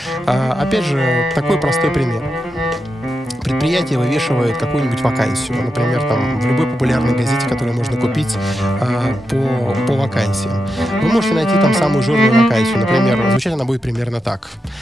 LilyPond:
\new Staff \with { instrumentName = "Cello" } { \clef bass \time 12/8 \key a \minor \tempo 4. = 90 e16 f16 g16 a16 g8 f8 e4 d8 e8 f8 e16 d16 e16 f16 e8 | a,8 c8 b,8 c16 d16 e16 c16 d8 e16 d16 c16 e16 d8 c4. | b,16 c16 d16 e16 d8 c8 b,4 dis,8 b,8 cis8 b,16 bes,16 b,16 cis16 b,8 | a,8 g,8 g,8 a,16 b,16 c16 g,16 a,8 b,16 a,16 g,16 b,16 a,8 g,4. |
\key g \dorian e,16 g16 a16 bes16 a8 g8 a16 f16 g8 a8 bes8 a8 g16 f16 g16 a16 g8 | }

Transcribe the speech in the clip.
А, опять же, такой простой пример предприятие вывешивает какую-нибудь вакансию, например, там в любой популярной газете, которую можно купить а, по, по вакансиям. Вы можете найти там самую жирную вакансию. Например, звучать она будет примерно так.